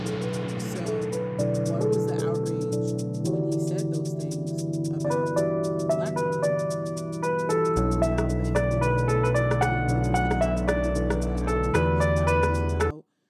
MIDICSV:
0, 0, Header, 1, 7, 480
1, 0, Start_track
1, 0, Key_signature, 2, "minor"
1, 0, Tempo, 530973
1, 1259, Time_signature, 4, 2, 24, 8
1, 11669, End_track
2, 0, Start_track
2, 0, Title_t, "Grand piano"
2, 0, Program_c, 0, 0
2, 49, Note_on_c, 0, 69, 85
2, 189, Note_on_c, 0, 71, 87
2, 198, Note_off_c, 0, 69, 0
2, 770, Note_on_c, 0, 69, 85
2, 792, Note_off_c, 0, 71, 0
2, 1010, Note_on_c, 0, 71, 84
2, 1022, Note_off_c, 0, 69, 0
2, 1251, Note_on_c, 0, 74, 97
2, 1262, Note_off_c, 0, 71, 0
2, 1631, Note_on_c, 0, 69, 94
2, 1646, Note_off_c, 0, 74, 0
2, 1951, Note_off_c, 0, 69, 0
2, 1970, Note_on_c, 0, 69, 71
2, 2898, Note_off_c, 0, 69, 0
2, 4561, Note_on_c, 0, 74, 62
2, 4611, Note_on_c, 0, 71, 81
2, 4616, Note_off_c, 0, 74, 0
2, 4849, Note_on_c, 0, 74, 91
2, 4862, Note_off_c, 0, 71, 0
2, 5329, Note_on_c, 0, 76, 89
2, 5349, Note_off_c, 0, 74, 0
2, 5569, Note_on_c, 0, 71, 84
2, 5582, Note_off_c, 0, 76, 0
2, 5797, Note_off_c, 0, 71, 0
2, 5808, Note_on_c, 0, 74, 92
2, 6498, Note_off_c, 0, 74, 0
2, 6530, Note_on_c, 0, 71, 85
2, 6757, Note_off_c, 0, 71, 0
2, 6769, Note_on_c, 0, 69, 86
2, 7248, Note_on_c, 0, 76, 96
2, 7269, Note_off_c, 0, 69, 0
2, 7728, Note_on_c, 0, 74, 92
2, 7748, Note_off_c, 0, 76, 0
2, 7956, Note_off_c, 0, 74, 0
2, 7968, Note_on_c, 0, 71, 89
2, 8206, Note_on_c, 0, 69, 90
2, 8221, Note_off_c, 0, 71, 0
2, 8346, Note_on_c, 0, 71, 84
2, 8356, Note_off_c, 0, 69, 0
2, 8391, Note_off_c, 0, 71, 0
2, 8447, Note_on_c, 0, 74, 93
2, 8676, Note_off_c, 0, 74, 0
2, 8688, Note_on_c, 0, 78, 103
2, 9154, Note_off_c, 0, 78, 0
2, 9167, Note_on_c, 0, 78, 99
2, 9408, Note_on_c, 0, 76, 98
2, 9421, Note_off_c, 0, 78, 0
2, 9650, Note_on_c, 0, 74, 99
2, 9661, Note_off_c, 0, 76, 0
2, 10369, Note_on_c, 0, 69, 86
2, 10396, Note_off_c, 0, 74, 0
2, 10597, Note_off_c, 0, 69, 0
2, 10610, Note_on_c, 0, 71, 90
2, 10850, Note_on_c, 0, 74, 95
2, 10862, Note_off_c, 0, 71, 0
2, 11090, Note_on_c, 0, 71, 103
2, 11102, Note_off_c, 0, 74, 0
2, 11570, Note_on_c, 0, 69, 81
2, 11589, Note_off_c, 0, 71, 0
2, 11616, Note_off_c, 0, 69, 0
2, 11669, End_track
3, 0, Start_track
3, 0, Title_t, "Tine electric piano"
3, 0, Program_c, 1, 4
3, 0, Control_c, 1, 64, 127
3, 0, Note_on_c, 1, 47, 63
3, 0, Note_on_c, 1, 54, 55
3, 0, Note_on_c, 1, 62, 57
3, 0, Note_on_c, 1, 64, 56
3, 0, Note_on_c, 1, 69, 56
3, 0, Note_on_c, 1, 73, 70
3, 1216, Note_off_c, 1, 47, 0
3, 1219, Note_off_c, 1, 54, 0
3, 1222, Note_off_c, 1, 62, 0
3, 1224, Note_off_c, 1, 64, 0
3, 1227, Note_off_c, 1, 69, 0
3, 1230, Note_off_c, 1, 73, 0
3, 1247, Note_on_c, 1, 47, 64
3, 1252, Note_on_c, 1, 54, 56
3, 1257, Note_on_c, 1, 62, 56
3, 1263, Note_on_c, 1, 64, 57
3, 1268, Note_on_c, 1, 69, 57
3, 1274, Note_on_c, 1, 71, 68
3, 2429, Note_off_c, 1, 47, 0
3, 2432, Note_off_c, 1, 54, 0
3, 2434, Note_off_c, 1, 62, 0
3, 2437, Note_off_c, 1, 64, 0
3, 2440, Note_off_c, 1, 69, 0
3, 2443, Note_off_c, 1, 71, 0
3, 2453, Note_on_c, 1, 47, 49
3, 2455, Note_on_c, 1, 54, 45
3, 2458, Note_on_c, 1, 62, 42
3, 2461, Note_on_c, 1, 64, 46
3, 2463, Note_on_c, 1, 69, 44
3, 2466, Note_on_c, 1, 74, 52
3, 2923, Note_off_c, 1, 64, 0
3, 2928, Note_on_c, 1, 52, 78
3, 2934, Note_on_c, 1, 64, 72
3, 2936, Note_off_c, 1, 47, 0
3, 2937, Note_off_c, 1, 54, 0
3, 2939, Note_off_c, 1, 62, 0
3, 2941, Note_off_c, 1, 69, 0
3, 2941, Note_on_c, 1, 66, 71
3, 2943, Note_off_c, 1, 74, 0
3, 2948, Note_on_c, 1, 67, 74
3, 2952, Control_c, 1, 64, 0
3, 2955, Note_on_c, 1, 73, 68
3, 3013, Note_on_c, 1, 74, 87
3, 3014, Note_off_c, 1, 73, 0
3, 3094, Control_c, 1, 64, 127
3, 4817, Note_off_c, 1, 52, 0
3, 4820, Note_off_c, 1, 64, 0
3, 4824, Note_off_c, 1, 66, 0
3, 4827, Note_off_c, 1, 67, 0
3, 4847, Note_on_c, 1, 52, 64
3, 4855, Note_on_c, 1, 64, 60
3, 4860, Note_off_c, 1, 74, 0
3, 4861, Note_on_c, 1, 66, 62
3, 4868, Note_on_c, 1, 67, 61
3, 4875, Note_on_c, 1, 76, 70
3, 6737, Note_off_c, 1, 52, 0
3, 6741, Note_off_c, 1, 64, 0
3, 6744, Note_off_c, 1, 66, 0
3, 6747, Note_off_c, 1, 67, 0
3, 6751, Note_off_c, 1, 76, 0
3, 6774, Note_on_c, 1, 52, 50
3, 6776, Note_on_c, 1, 64, 45
3, 6780, Note_on_c, 1, 66, 45
3, 6784, Note_on_c, 1, 67, 45
3, 6787, Note_on_c, 1, 69, 52
3, 7007, Note_on_c, 1, 47, 61
3, 7013, Note_off_c, 1, 64, 0
3, 7013, Note_on_c, 1, 54, 57
3, 7017, Note_off_c, 1, 52, 0
3, 7018, Note_off_c, 1, 69, 0
3, 7018, Note_on_c, 1, 61, 46
3, 7020, Note_off_c, 1, 66, 0
3, 7022, Note_off_c, 1, 67, 0
3, 7024, Note_on_c, 1, 64, 57
3, 7029, Note_on_c, 1, 69, 56
3, 7032, Control_c, 1, 64, 0
3, 7035, Note_on_c, 1, 73, 68
3, 7076, Note_on_c, 1, 62, 57
3, 7085, Note_off_c, 1, 61, 0
3, 7169, Control_c, 1, 64, 127
3, 8897, Note_off_c, 1, 47, 0
3, 8900, Note_off_c, 1, 54, 0
3, 8905, Note_off_c, 1, 64, 0
3, 8908, Note_off_c, 1, 69, 0
3, 8911, Note_off_c, 1, 73, 0
3, 8926, Note_on_c, 1, 47, 63
3, 8927, Note_off_c, 1, 62, 0
3, 8932, Note_on_c, 1, 54, 55
3, 8937, Note_on_c, 1, 62, 59
3, 8943, Note_on_c, 1, 64, 57
3, 8948, Note_on_c, 1, 69, 57
3, 8953, Note_on_c, 1, 74, 71
3, 9873, Note_off_c, 1, 47, 0
3, 9876, Note_off_c, 1, 54, 0
3, 9879, Note_off_c, 1, 62, 0
3, 9882, Note_off_c, 1, 64, 0
3, 9885, Note_off_c, 1, 69, 0
3, 9887, Note_off_c, 1, 74, 0
3, 9894, Note_on_c, 1, 47, 49
3, 9897, Note_on_c, 1, 54, 43
3, 9900, Note_on_c, 1, 62, 43
3, 9902, Note_on_c, 1, 64, 42
3, 9905, Note_on_c, 1, 69, 44
3, 9908, Note_on_c, 1, 71, 53
3, 10601, Note_off_c, 1, 64, 0
3, 10605, Note_on_c, 1, 52, 68
3, 10612, Note_on_c, 1, 64, 63
3, 10617, Note_off_c, 1, 47, 0
3, 10618, Note_off_c, 1, 54, 0
3, 10620, Note_off_c, 1, 62, 0
3, 10620, Note_on_c, 1, 66, 58
3, 10622, Note_off_c, 1, 69, 0
3, 10623, Note_off_c, 1, 71, 0
3, 10627, Note_on_c, 1, 67, 59
3, 10632, Control_c, 1, 64, 0
3, 10633, Note_on_c, 1, 74, 73
3, 10814, Control_c, 1, 64, 127
3, 11669, Note_off_c, 1, 52, 0
3, 11669, Note_off_c, 1, 64, 0
3, 11669, Note_off_c, 1, 66, 0
3, 11669, Note_off_c, 1, 67, 0
3, 11669, Note_off_c, 1, 74, 0
3, 11669, End_track
4, 0, Start_track
4, 0, Title_t, "Ambient pad"
4, 0, Program_c, 2, 92
4, 0, Note_on_c, 2, 50, 76
4, 0, Note_on_c, 2, 57, 72
4, 0, Note_on_c, 2, 64, 85
4, 0, Note_on_c, 2, 73, 73
4, 1240, Note_off_c, 2, 73, 0
4, 1259, Note_on_c, 2, 59, 71
4, 2904, Note_off_c, 2, 57, 0
4, 2922, Note_off_c, 2, 59, 0
4, 2939, Note_on_c, 2, 55, 74
4, 2940, Note_on_c, 2, 59, 73
4, 6983, Note_off_c, 2, 55, 0
4, 6984, Note_off_c, 2, 50, 0
4, 6984, Note_off_c, 2, 59, 0
4, 7020, Note_on_c, 2, 50, 78
4, 7021, Note_on_c, 2, 57, 72
4, 7021, Note_on_c, 2, 62, 71
4, 10584, Note_off_c, 2, 57, 0
4, 10584, Note_off_c, 2, 62, 0
4, 10620, Note_on_c, 2, 55, 78
4, 10621, Note_on_c, 2, 59, 71
4, 11669, Note_off_c, 2, 50, 0
4, 11669, Note_off_c, 2, 55, 0
4, 11669, Note_off_c, 2, 59, 0
4, 11669, Note_off_c, 2, 64, 0
4, 11669, End_track
5, 0, Start_track
5, 0, Title_t, "Analog synth bass"
5, 0, Program_c, 3, 38
5, 7019, Note_on_c, 3, 35, 81
5, 10583, Note_off_c, 3, 35, 0
5, 10620, Note_on_c, 3, 40, 82
5, 11669, Note_off_c, 3, 40, 0
5, 11669, End_track
6, 0, Start_track
6, 0, Title_t, "Downlifter"
6, 0, Program_c, 4, 103
6, 0, Note_on_c, 4, 60, 83
6, 3179, Note_off_c, 4, 60, 0
6, 11669, End_track
7, 0, Start_track
7, 0, Title_t, "Drums"
7, 56, Note_on_c, 9, 82, 85
7, 146, Note_off_c, 9, 82, 0
7, 196, Note_on_c, 9, 82, 47
7, 286, Note_off_c, 9, 82, 0
7, 300, Note_on_c, 9, 82, 81
7, 391, Note_off_c, 9, 82, 0
7, 438, Note_on_c, 9, 82, 51
7, 528, Note_off_c, 9, 82, 0
7, 539, Note_on_c, 9, 82, 75
7, 629, Note_off_c, 9, 82, 0
7, 680, Note_on_c, 9, 82, 50
7, 770, Note_off_c, 9, 82, 0
7, 779, Note_on_c, 9, 82, 71
7, 869, Note_off_c, 9, 82, 0
7, 917, Note_on_c, 9, 82, 39
7, 1007, Note_off_c, 9, 82, 0
7, 1016, Note_on_c, 9, 82, 102
7, 1106, Note_off_c, 9, 82, 0
7, 1258, Note_on_c, 9, 82, 76
7, 1349, Note_off_c, 9, 82, 0
7, 1397, Note_on_c, 9, 82, 58
7, 1487, Note_off_c, 9, 82, 0
7, 1498, Note_on_c, 9, 82, 84
7, 1589, Note_off_c, 9, 82, 0
7, 1636, Note_on_c, 9, 82, 55
7, 1726, Note_off_c, 9, 82, 0
7, 1740, Note_on_c, 9, 82, 64
7, 1831, Note_off_c, 9, 82, 0
7, 1875, Note_on_c, 9, 82, 45
7, 1965, Note_off_c, 9, 82, 0
7, 1977, Note_on_c, 9, 82, 85
7, 2067, Note_off_c, 9, 82, 0
7, 2118, Note_on_c, 9, 82, 46
7, 2208, Note_off_c, 9, 82, 0
7, 2222, Note_on_c, 9, 82, 81
7, 2312, Note_off_c, 9, 82, 0
7, 2359, Note_on_c, 9, 82, 53
7, 2450, Note_off_c, 9, 82, 0
7, 2461, Note_on_c, 9, 82, 77
7, 2552, Note_off_c, 9, 82, 0
7, 2601, Note_on_c, 9, 82, 54
7, 2692, Note_off_c, 9, 82, 0
7, 2701, Note_on_c, 9, 82, 66
7, 2791, Note_off_c, 9, 82, 0
7, 2839, Note_on_c, 9, 82, 39
7, 2929, Note_off_c, 9, 82, 0
7, 2938, Note_on_c, 9, 82, 95
7, 3029, Note_off_c, 9, 82, 0
7, 3181, Note_on_c, 9, 82, 73
7, 3271, Note_off_c, 9, 82, 0
7, 3319, Note_on_c, 9, 82, 57
7, 3409, Note_off_c, 9, 82, 0
7, 3422, Note_on_c, 9, 82, 78
7, 3512, Note_off_c, 9, 82, 0
7, 3559, Note_on_c, 9, 82, 55
7, 3649, Note_off_c, 9, 82, 0
7, 3663, Note_on_c, 9, 82, 63
7, 3753, Note_off_c, 9, 82, 0
7, 3797, Note_on_c, 9, 82, 46
7, 3888, Note_off_c, 9, 82, 0
7, 3899, Note_on_c, 9, 82, 83
7, 3990, Note_off_c, 9, 82, 0
7, 4040, Note_on_c, 9, 82, 47
7, 4130, Note_off_c, 9, 82, 0
7, 4144, Note_on_c, 9, 82, 80
7, 4234, Note_off_c, 9, 82, 0
7, 4281, Note_on_c, 9, 82, 50
7, 4371, Note_off_c, 9, 82, 0
7, 4382, Note_on_c, 9, 82, 73
7, 4473, Note_off_c, 9, 82, 0
7, 4523, Note_on_c, 9, 82, 53
7, 4613, Note_off_c, 9, 82, 0
7, 4621, Note_on_c, 9, 82, 69
7, 4711, Note_off_c, 9, 82, 0
7, 4760, Note_on_c, 9, 82, 39
7, 4850, Note_off_c, 9, 82, 0
7, 4859, Note_on_c, 9, 82, 99
7, 4949, Note_off_c, 9, 82, 0
7, 5101, Note_on_c, 9, 82, 76
7, 5191, Note_off_c, 9, 82, 0
7, 5239, Note_on_c, 9, 82, 57
7, 5330, Note_off_c, 9, 82, 0
7, 5341, Note_on_c, 9, 82, 85
7, 5431, Note_off_c, 9, 82, 0
7, 5478, Note_on_c, 9, 82, 55
7, 5569, Note_off_c, 9, 82, 0
7, 5582, Note_on_c, 9, 82, 64
7, 5673, Note_off_c, 9, 82, 0
7, 5717, Note_on_c, 9, 82, 45
7, 5807, Note_off_c, 9, 82, 0
7, 5818, Note_on_c, 9, 82, 81
7, 5909, Note_off_c, 9, 82, 0
7, 5958, Note_on_c, 9, 82, 47
7, 6048, Note_off_c, 9, 82, 0
7, 6063, Note_on_c, 9, 82, 80
7, 6153, Note_off_c, 9, 82, 0
7, 6199, Note_on_c, 9, 82, 51
7, 6290, Note_off_c, 9, 82, 0
7, 6301, Note_on_c, 9, 82, 78
7, 6391, Note_off_c, 9, 82, 0
7, 6442, Note_on_c, 9, 82, 53
7, 6532, Note_off_c, 9, 82, 0
7, 6540, Note_on_c, 9, 82, 66
7, 6631, Note_off_c, 9, 82, 0
7, 6678, Note_on_c, 9, 82, 39
7, 6768, Note_off_c, 9, 82, 0
7, 6778, Note_on_c, 9, 82, 98
7, 6868, Note_off_c, 9, 82, 0
7, 6916, Note_on_c, 9, 82, 56
7, 7006, Note_off_c, 9, 82, 0
7, 7019, Note_on_c, 9, 82, 77
7, 7109, Note_off_c, 9, 82, 0
7, 7156, Note_on_c, 9, 82, 61
7, 7246, Note_off_c, 9, 82, 0
7, 7259, Note_on_c, 9, 82, 83
7, 7349, Note_off_c, 9, 82, 0
7, 7395, Note_on_c, 9, 82, 55
7, 7397, Note_on_c, 9, 37, 83
7, 7486, Note_off_c, 9, 82, 0
7, 7487, Note_off_c, 9, 37, 0
7, 7500, Note_on_c, 9, 82, 61
7, 7590, Note_off_c, 9, 82, 0
7, 7634, Note_on_c, 9, 82, 45
7, 7724, Note_off_c, 9, 82, 0
7, 7736, Note_on_c, 9, 82, 86
7, 7738, Note_on_c, 9, 37, 95
7, 7827, Note_off_c, 9, 82, 0
7, 7828, Note_off_c, 9, 37, 0
7, 7877, Note_on_c, 9, 82, 46
7, 7967, Note_off_c, 9, 82, 0
7, 7981, Note_on_c, 9, 82, 83
7, 8072, Note_off_c, 9, 82, 0
7, 8119, Note_on_c, 9, 82, 49
7, 8209, Note_off_c, 9, 82, 0
7, 8219, Note_on_c, 9, 82, 75
7, 8310, Note_off_c, 9, 82, 0
7, 8361, Note_on_c, 9, 82, 56
7, 8451, Note_off_c, 9, 82, 0
7, 8460, Note_on_c, 9, 82, 68
7, 8550, Note_off_c, 9, 82, 0
7, 8598, Note_on_c, 9, 37, 82
7, 8598, Note_on_c, 9, 82, 39
7, 8689, Note_off_c, 9, 37, 0
7, 8689, Note_off_c, 9, 82, 0
7, 8698, Note_on_c, 9, 82, 96
7, 8700, Note_on_c, 9, 37, 95
7, 8789, Note_off_c, 9, 82, 0
7, 8790, Note_off_c, 9, 37, 0
7, 8940, Note_on_c, 9, 82, 79
7, 9030, Note_off_c, 9, 82, 0
7, 9077, Note_on_c, 9, 82, 58
7, 9168, Note_off_c, 9, 82, 0
7, 9180, Note_on_c, 9, 82, 82
7, 9270, Note_off_c, 9, 82, 0
7, 9317, Note_on_c, 9, 82, 56
7, 9319, Note_on_c, 9, 37, 82
7, 9407, Note_off_c, 9, 82, 0
7, 9409, Note_off_c, 9, 37, 0
7, 9421, Note_on_c, 9, 82, 63
7, 9511, Note_off_c, 9, 82, 0
7, 9555, Note_on_c, 9, 82, 46
7, 9645, Note_off_c, 9, 82, 0
7, 9657, Note_on_c, 9, 82, 87
7, 9659, Note_on_c, 9, 37, 97
7, 9748, Note_off_c, 9, 82, 0
7, 9749, Note_off_c, 9, 37, 0
7, 9798, Note_on_c, 9, 82, 46
7, 9888, Note_off_c, 9, 82, 0
7, 9902, Note_on_c, 9, 82, 79
7, 9993, Note_off_c, 9, 82, 0
7, 10037, Note_on_c, 9, 37, 86
7, 10039, Note_on_c, 9, 82, 52
7, 10127, Note_off_c, 9, 37, 0
7, 10130, Note_off_c, 9, 82, 0
7, 10140, Note_on_c, 9, 82, 73
7, 10231, Note_off_c, 9, 82, 0
7, 10281, Note_on_c, 9, 82, 53
7, 10372, Note_off_c, 9, 82, 0
7, 10380, Note_on_c, 9, 82, 71
7, 10470, Note_off_c, 9, 82, 0
7, 10518, Note_on_c, 9, 82, 39
7, 10609, Note_off_c, 9, 82, 0
7, 10618, Note_on_c, 9, 82, 97
7, 10619, Note_on_c, 9, 37, 97
7, 10708, Note_off_c, 9, 82, 0
7, 10710, Note_off_c, 9, 37, 0
7, 10860, Note_on_c, 9, 82, 77
7, 10950, Note_off_c, 9, 82, 0
7, 10997, Note_on_c, 9, 82, 57
7, 11087, Note_off_c, 9, 82, 0
7, 11100, Note_on_c, 9, 82, 83
7, 11190, Note_off_c, 9, 82, 0
7, 11237, Note_on_c, 9, 82, 57
7, 11239, Note_on_c, 9, 37, 81
7, 11327, Note_off_c, 9, 82, 0
7, 11329, Note_off_c, 9, 37, 0
7, 11341, Note_on_c, 9, 82, 66
7, 11431, Note_off_c, 9, 82, 0
7, 11475, Note_on_c, 9, 82, 46
7, 11566, Note_off_c, 9, 82, 0
7, 11577, Note_on_c, 9, 82, 88
7, 11578, Note_on_c, 9, 37, 98
7, 11667, Note_off_c, 9, 82, 0
7, 11669, Note_off_c, 9, 37, 0
7, 11669, End_track
0, 0, End_of_file